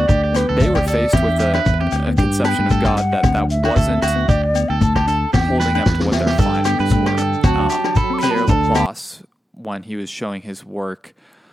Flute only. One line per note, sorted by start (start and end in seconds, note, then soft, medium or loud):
0.00 0.38 D5 loud
0.36 0.63 B4 medium
0.61 0.67 E5 medium
0.66 0.88 D5 medium
0.88 1.15 D5 medium
1.14 1.93 E5 medium
2.17 2.23 G5 medium
2.44 2.49 A5 medium
2.48 2.93 G5 medium
2.96 3.46 F#5 medium
3.51 4.30 E5 medium
4.28 4.70 D5 loud
4.68 4.81 G5 medium
4.82 5.31 A5 loud
5.35 5.86 G5 medium
6.13 6.40 E5 medium
6.39 6.91 G5 medium
6.92 7.41 G5 medium
7.45 7.98 A5 medium
7.97 8.15 B5 medium
8.14 8.19 D6 medium
8.18 8.32 B5 medium
8.31 8.36 A5 medium
8.35 8.49 B5 medium
8.49 8.86 A5 loud